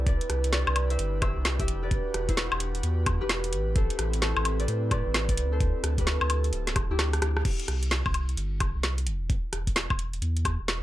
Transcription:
Already playing: sub bass C2, analog synth pad E4
0.06 analog synth pad D4 G4 B4, harp B4 D5, kick, closed hi-hat
0.21 closed hi-hat
0.30 sub bass C2, cross-stick, closed hi-hat
0.44 closed hi-hat
0.53 harp B4 D5, snare, closed hi-hat
0.67 sub bass C2, high woodblock
0.76 closed hi-hat, high woodblock
0.90 harp C5 E5, closed hi-hat
0.99 sub bass G1, closed hi-hat
1.22 harp C5 E5, kick, cross-stick, closed hi-hat, high woodblock
1.36 sub bass C2
1.45 snare, closed hi-hat
1.59 harp G4 E5, kick, closed hi-hat
1.68 sub bass E1, analog synth pad F#4, closed hi-hat
1.83 harp B4 D5
1.91 kick, closed hi-hat
2.14 sub bass E1, cross-stick, closed hi-hat
2.29 harp E4 C5, kick, closed hi-hat
2.37 snare, closed hi-hat
2.52 sub bass E1, high woodblock
2.60 closed hi-hat
2.75 closed hi-hat
2.83 sub bass E2, closed hi-hat
3.06 kick, cross-stick, closed hi-hat, high woodblock
3.21 sub bass E1, harp G4 B4
3.29 snare, closed hi-hat
3.44 closed hi-hat
3.53 sub bass A1, analog synth pad C4 E4, closed hi-hat
3.76 harp A4 C5, kick, closed hi-hat
3.90 closed hi-hat
3.99 sub bass A1, cross-stick, closed hi-hat
4.13 closed hi-hat
4.22 harp A4 C5, snare, closed hi-hat
4.36 sub bass A1, high woodblock
4.45 closed hi-hat, high woodblock
4.59 harp B4 D5, closed hi-hat
4.68 sub bass A2, closed hi-hat
4.91 harp B4 D5, kick, cross-stick, closed hi-hat, high woodblock
5.06 sub bass A1
5.14 snare, closed hi-hat
5.29 harp B4 D5, kick, closed hi-hat
5.37 sub bass D2, closed hi-hat
5.52 harp A4 C5
5.60 analog synth pad A4, kick, closed hi-hat
5.83 sub bass D2, cross-stick, closed hi-hat
5.98 harp G4 B4, kick, closed hi-hat
6.07 snare, closed hi-hat
6.21 sub bass D2, high woodblock
6.30 closed hi-hat, high woodblock
6.44 closed hi-hat
6.53 sub bass D1, closed hi-hat
6.67 snare, closed hi-hat
6.76 kick, cross-stick, closed hi-hat, high woodblock
6.90 sub bass D2, harp E4 G4
6.99 cross-stick, snare, closed hi-hat
7.13 cross-stick, closed hi-hat
7.22 sub bass D2, cross-stick, closed hi-hat
7.37 cross-stick
7.45 kick, closed hi-hat, crash
7.59 closed hi-hat
7.68 sub bass C2, cross-stick, closed hi-hat
7.83 closed hi-hat
7.91 snare, closed hi-hat
8.06 sub bass C2, kick, high woodblock
8.14 closed hi-hat, high woodblock
8.29 closed hi-hat
8.37 sub bass G1, closed hi-hat
8.60 kick, cross-stick, closed hi-hat, high woodblock
8.75 sub bass C2
8.83 snare, closed hi-hat
8.98 closed hi-hat
9.06 sub bass E1, closed hi-hat
9.30 kick, closed hi-hat
9.53 sub bass E1, cross-stick, closed hi-hat
9.67 kick, closed hi-hat
9.76 snare, closed hi-hat
9.90 sub bass E1, kick, high woodblock
9.99 closed hi-hat
10.13 closed hi-hat
10.22 sub bass E2, closed hi-hat
10.37 closed hi-hat
10.45 kick, cross-stick, closed hi-hat, high woodblock
10.59 sub bass E1
10.68 snare, closed hi-hat

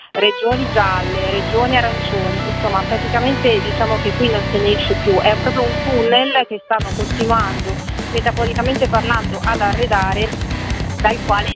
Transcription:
0.15 lead electric guitar B4
0.51 picked electric bass B0, distorted electric guitar B1, lead electric guitar D5
0.72 picked electric bass F#1, distorted electric guitar D4
0.85 lead electric guitar C#5
0.92 picked electric bass B0, distorted electric guitar F#3
1.11 picked electric bass B0, distorted electric guitar B2, lead electric guitar D5
1.30 picked electric bass A1, distorted electric guitar F#2 F#3, lead electric guitar E5
1.50 picked electric bass B0, distorted electric guitar F#3 D4
1.69 picked electric bass F#1, distorted electric guitar F#3 D4, lead electric guitar D5
1.90 picked electric bass B0, distorted electric guitar B2
2.09 picked electric bass B0, distorted electric guitar B1, lead electric guitar D5
2.29 distorted electric guitar D4
2.40 lead electric guitar E5
2.48 picked electric bass B0, distorted electric guitar F#3
2.68 picked electric bass B0, distorted electric guitar B2, lead electric guitar D5
2.88 picked electric bass B0, distorted electric guitar F#2 F#3, lead electric guitar F#5
3.06 picked electric bass F#1, distorted electric guitar F#3 D4
3.26 picked electric bass A1, distorted electric guitar F#3 D4, lead electric guitar B4
3.47 picked electric bass A1, distorted electric guitar B2
3.66 picked electric bass B0, distorted electric guitar B1
3.71 lead electric guitar D5
3.85 picked electric bass F#1, distorted electric guitar D4
3.97 lead electric guitar C#5
4.05 picked electric bass B0, distorted electric guitar F#3
4.25 picked electric bass B0, distorted electric guitar B2, lead electric guitar D5
4.44 picked electric bass A1, distorted electric guitar F#2 F#3
4.64 picked electric bass B0, distorted electric guitar F#3 D4
4.83 picked electric bass F#1, distorted electric guitar F#3 D4, lead electric guitar E5
5.03 picked electric bass B0, distorted electric guitar B2
5.08 lead electric guitar D5
5.23 picked electric bass B0, distorted electric guitar B1
5.43 distorted electric guitar D4
5.63 picked electric bass B0, distorted electric guitar F#3
5.82 picked electric bass B0, distorted electric guitar B2
6.81 picked electric bass B0, distorted electric guitar B1 F#2, kick, crash
6.91 picked electric bass B0, distorted electric guitar B1 F#2, kick
7.00 picked electric bass B0, distorted electric guitar B1 F#2, kick, open hi-hat
7.09 picked electric bass E1, distorted electric guitar E2 B2, kick
7.20 picked electric bass B0, distorted electric guitar B1 F#2, snare, open hi-hat
7.29 picked electric bass B0, distorted electric guitar B1 F#2, kick
7.39 picked electric bass B0, distorted electric guitar B1 F#2 B2, kick, open hi-hat
7.58 picked electric bass C1, distorted electric guitar C2 G2, kick, open hi-hat
7.69 picked electric bass B0, distorted electric guitar B1 F#2, kick
7.77 muted overdriven electric guitar stroke, muted distorted electric guitar stroke, muted picked electric bass stroke, open hi-hat
7.88 picked electric bass B0, distorted electric guitar B1 F#2 B2, kick
7.98 snare, open hi-hat
8.17 picked electric bass D1, distorted electric guitar D2 A2, kick, open hi-hat
8.27 picked electric bass B0, distorted electric guitar B1 F#2, kick
8.37 picked electric bass B0, distorted electric guitar B1 F#2, kick, open hi-hat
8.46 picked electric bass B0, distorted electric guitar B1 F#2, kick
8.56 picked electric bass B0, distorted electric guitar B1 F#2, kick, open hi-hat
8.65 picked electric bass E1, distorted electric guitar E2 B2, kick
8.75 picked electric bass B0, distorted electric guitar B1 F#2, snare, open hi-hat
8.85 picked electric bass B0, distorted electric guitar B1 F#2, kick
8.94 picked electric bass B0, distorted electric guitar B1 F#2 B2, kick, open hi-hat
9.13 picked electric bass C1, distorted electric guitar C2 G2, kick, open hi-hat
9.23 picked electric bass B0, distorted electric guitar B1 F#2, kick
9.31 muted overdriven electric guitar stroke, muted distorted electric guitar stroke, muted picked electric bass stroke, open hi-hat
9.43 picked electric bass B0, distorted electric guitar B1 F#2 B2, kick, snare
9.54 snare, open hi-hat
9.72 picked electric bass D1, distorted electric guitar D2 A2, kick, open hi-hat
9.82 picked electric bass B0, distorted electric guitar B1 F#2, kick
9.92 picked electric bass B0, distorted electric guitar B1 F#2, kick, open hi-hat
10.01 picked electric bass B0, distorted electric guitar B1 F#2, kick
10.12 picked electric bass B0, distorted electric guitar B1 F#2, kick, open hi-hat
10.21 picked electric bass E1, distorted electric guitar E2 B2, kick
10.31 picked electric bass B0, distorted electric guitar B1 F#2, snare, open hi-hat
10.41 picked electric bass B0, distorted electric guitar B1 F#2, kick
10.50 picked electric bass B0, distorted electric guitar B1 F#2 B2, kick, open hi-hat
10.70 picked electric bass C1, distorted electric guitar C2 G2, kick, open hi-hat
10.79 picked electric bass B0, distorted electric guitar B1 F#2, kick
10.89 muted overdriven electric guitar stroke, muted distorted electric guitar stroke, muted picked electric bass stroke, open hi-hat
10.98 picked electric bass C1, distorted electric guitar C2 G2 C3, kick
11.09 snare, open hi-hat
11.28 picked electric bass F#1, distorted electric guitar F#2 C#3, kick, open hi-hat
11.38 picked electric bass A1, distorted electric guitar A2 E3, kick
11.48 picked electric bass B0, distorted electric guitar B1 F#2, kick, open hi-hat

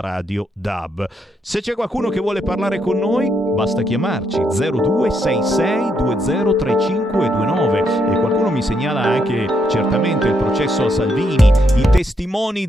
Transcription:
1.98 tonewheel organ G3 A#3 D4 A4, analog synth pad G3 A#3 D4 A4, marimba A4
2.43 tonewheel organ G3 A#3 D4 A4, marimba A#4
2.86 tonewheel organ G3 A#3 D4 A4, marimba A4
3.16 tonewheel organ G3 A#3 D4 A4, marimba A#4
3.45 marimba A4
3.61 tonewheel organ G3 A#3 D4 A4
4.33 tonewheel organ G3 C4 D#4 A4, analog synth pad C4 D#4, marimba G4
4.78 tonewheel organ G3 C4 D#4 A4, marimba A4
5.21 tonewheel organ G3 C4 D#4 A4, marimba C5
5.51 tonewheel organ G3 C4 D#4 A4, marimba G4
5.96 tonewheel organ G3 C4 D#4 A4
6.39 marimba A4
6.68 tonewheel organ G3 A#3 D4 A4, analog synth pad G3 A#3 D4, marimba A4
7.14 tonewheel organ G3 A#3 D4 A4, marimba A#4
7.57 tonewheel organ G3 A#3 D4 A4, marimba A4
7.86 tonewheel organ G3 A#3 D4 A4, marimba A#4
8.16 marimba A4
8.31 tonewheel organ G3 A#3 D4 A4
9.04 tonewheel organ G3 C4 D#4 A4, analog synth pad C4 D#4, marimba G4
9.49 tonewheel organ G3 C4 D#4 A4, marimba A4
9.92 tonewheel organ G3 C4 D#4 A4, marimba C5
10.21 tonewheel organ G3 C4 D#4 A4, marimba G4
10.66 tonewheel organ G3 C4 D#4 A4
10.81 marimba A4
11.10 marimba G4
11.39 808-style bass G1, analog synth pad D3 A#3 G4 A4, tonewheel organ G3 A#3 D4 A4, marimba C5, kick, closed hi-hat
11.55 closed hi-hat
11.69 closed hi-hat
11.84 808-style bass A1, tonewheel organ G3 A#3 D4 A4, marimba A#4, kick

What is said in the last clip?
radio DAB. Se c'è qualcuno che vuole parlare con noi, basta chiamarci 0266 203529 e qualcuno mi segnala anche certamente il processo a Salvini, i testimoni